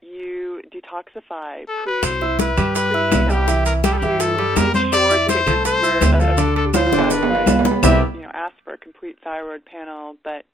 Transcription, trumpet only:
1.69 1.85 A4 medium
1.86 2.06 B4 medium
2.04 2.40 C5 medium
2.40 2.73 B4 medium
2.76 3.32 B4 loud
3.30 3.65 G4 medium
3.66 3.74 A#4 medium
3.85 3.94 G4 medium
3.93 3.99 A4 medium
3.98 4.22 G4 medium
4.20 4.59 A4 loud
4.57 4.74 A#4 loud
4.75 4.83 C5 medium
4.93 5.27 D5 loud
5.29 5.63 C5 loud
5.66 6.10 C5 loud
6.14 6.21 B4 medium
6.20 6.56 A4 medium
6.57 6.65 A4 medium
6.75 7.13 C5 loud
7.12 7.66 B4 medium
7.84 8.01 E5 medium

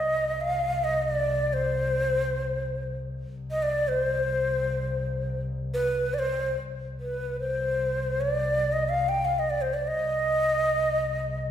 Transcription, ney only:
0.00 0.42 D#5 medium
0.41 0.86 F5 medium
0.84 1.04 D#5 medium
1.02 1.55 D5 medium
1.53 2.95 C5 medium
3.51 3.64 D#5 medium
3.63 3.90 D5 medium
3.88 5.39 C5 medium
5.74 6.15 B4 medium
6.14 6.20 D5 medium
6.19 6.55 C5 medium
7.00 7.37 B4 medium
7.40 8.22 C5 medium
8.21 8.74 D5 medium
8.73 8.91 D#5 medium
8.89 9.10 F5 medium
9.09 9.26 G5 medium
9.25 9.40 F5 medium
9.39 9.52 D#5 medium
9.50 9.63 D5 medium
9.61 9.75 C5 medium
9.74 9.89 D5 medium
9.88 11.51 D#5 medium

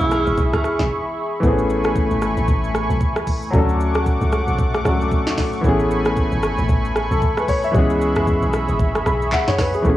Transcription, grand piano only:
0.00 1.38 E3 medium
0.00 1.38 G#3 medium
0.00 1.39 B3 medium
0.00 1.40 C#4 medium
0.00 1.41 G#4 medium
1.40 3.48 E3 medium
1.40 3.49 A3 medium
1.40 3.50 B3 medium
1.45 1.52 C4 medium
1.45 3.52 G#4 medium
1.52 3.53 C#4 medium
3.51 4.81 F#3 medium
3.51 4.82 A3 medium
3.51 4.83 C#4 medium
3.56 4.84 D4 medium
3.56 4.85 A4 medium
4.84 5.64 F#3 medium
4.84 5.62 A3 medium
4.84 5.64 C#4 medium
4.84 5.65 D4 medium
4.84 5.65 A4 medium
5.61 7.69 E3 medium
5.61 7.70 A3 medium
5.61 7.71 B3 medium
5.67 7.72 C#4 medium
5.67 6.95 G#4 medium
7.12 7.36 A4 medium
7.38 7.48 B4 medium
7.49 7.63 C#5 medium
7.64 7.89 E5 medium
7.71 9.80 E3 medium
7.71 9.80 G#3 medium
7.71 9.81 B3 medium
7.77 9.82 C#4 medium
7.77 9.31 G#4 medium
9.07 9.31 B5 medium
9.33 9.47 E5 medium
9.33 9.82 F#5 medium
9.48 9.59 C#5 medium
9.59 9.74 B4 medium
9.75 9.88 G#4 medium
9.82 9.96 E3 medium
9.82 9.96 A3 medium
9.82 9.96 B3 medium
9.88 9.96 C#4 medium
9.88 9.96 G#4 medium

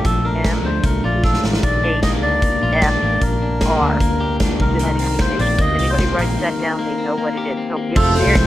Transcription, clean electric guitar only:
0.00 0.43 A3 soft
0.00 0.24 D4 medium
0.00 1.03 F4 medium
0.05 1.63 F3 medium
0.25 0.64 D4 soft
0.45 0.83 A3 soft
0.64 1.23 D4 soft
0.84 1.43 A3 medium
1.04 1.67 F4 medium
1.24 1.83 D4 medium
1.44 1.67 A3 soft
1.63 3.45 D#3 medium
1.83 2.22 D4 medium
2.03 2.43 A#3 soft
2.23 2.81 D4 medium
2.43 3.02 A#3 medium
2.63 2.73 F4 medium
2.73 4.19 G4 medium
2.83 3.41 D4 medium
3.02 3.61 A#3 soft
3.42 3.80 D4 medium
3.62 4.01 A#3 medium
3.81 4.39 D4 soft
4.01 5.03 A#3 medium
4.20 5.79 G4 medium
4.41 4.64 D4 medium
4.60 4.79 D#3 medium
4.80 6.38 D#3 medium
5.00 5.39 C4 soft
5.19 5.58 A#3 medium
5.39 5.99 C4 medium
5.59 6.18 A#3 medium
5.79 7.36 G4 medium
5.99 6.59 C4 medium
6.19 6.78 A#3 medium
6.39 7.97 D#3 medium
6.59 6.98 C4 soft
6.79 7.16 A#3 medium
6.98 7.57 C4 medium
7.18 7.75 A#3 medium
7.37 7.96 G4 medium
7.57 8.16 C4 medium
7.76 7.96 A#3 soft
7.96 8.35 A3 medium
7.96 8.46 F4 medium
8.16 8.46 C4 medium
8.36 8.46 A3 medium

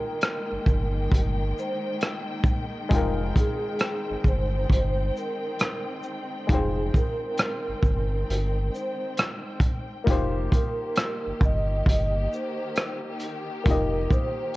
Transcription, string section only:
0.00 10.03 D#3 medium
0.00 10.03 G#3 medium
0.00 2.87 A#3 medium
0.00 10.03 G5 medium
2.91 10.04 C4 medium
10.07 14.56 D#3 medium
10.07 14.56 A#3 medium
10.07 14.56 G4 medium

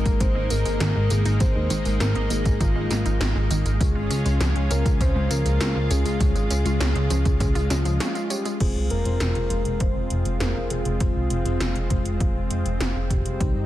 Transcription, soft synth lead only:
0.00 0.22 A#4 loud
0.21 0.52 C5 loud
0.50 1.12 A#4 loud
1.11 1.40 G#4 loud
1.41 1.97 C5 loud
2.00 2.32 A#4 loud
2.31 2.62 G#4 loud
2.60 3.50 F4 medium
3.81 4.67 G#4 loud
4.71 4.84 A#4 loud
5.01 5.32 C5 loud
5.31 5.90 A#4 loud
5.91 7.67 G#4 loud
7.71 8.27 F4 loud
8.31 8.44 G4 medium
8.61 8.88 G#4 loud
8.91 9.82 A#4 loud
9.81 10.42 C5 loud
10.41 10.72 A#4 loud
10.71 11.02 G#4 medium
11.01 12.21 F4 loud
13.11 13.65 G4 loud

